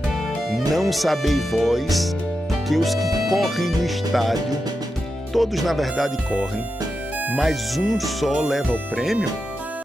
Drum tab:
RD |x-x-x-x-x-x-x-x-|----------------|----------------|----------------|
HH |----------------|----------------|x-x-x-x-x-x-x-x-|x-x-x-x-x-x-x-x-|
SD |----o-------o---|oooooooooooooooo|----o-------o---|----o-------o---|
BD |o-------o-------|o-------o-------|o-------o-------|o-------o-------|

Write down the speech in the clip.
Não sabeis vós que os que correm no estádio, todos na verdade correm, mas um só leva o prêmio?